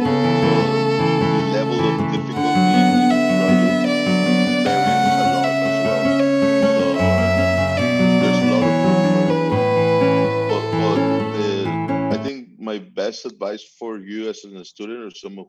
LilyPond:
<<
  \new Staff \with { instrumentName = "Violin" } { \time 3/4 \key a \major \tempo 4 = 77 a'2~ a'8 r8 | fis''4 e''4 d''4 | fis''4 e''4 cis''4 | e''4 d''4 cis''8. b'16 |
b'4 a'4 r4 | }
  \new Staff \with { instrumentName = "Nylon-string guitar" } { \time 3/4 \key a \major cis16 e16 <e a>16 a8 e16 <e a>16 a8 e16 <e a>16 a16 | d16 fis16 <fis b>16 b8 fis16 <fis b>16 b8 fis16 <fis b>16 b16 | cis16 a16 <a cis'>16 cis'8 a16 <a cis'>16 cis'8 a16 <a cis'>16 cis'16 | fis,16 ais16 <ais cis'>16 cis16 b,16 fis16 <fis d'>16 b16 e16 fis16 <fis d'>16 d'16 |
a,16 e16 <e cis'>16 a8 e16 <e cis'>16 a8 e16 <e cis'>16 a16 | }
>>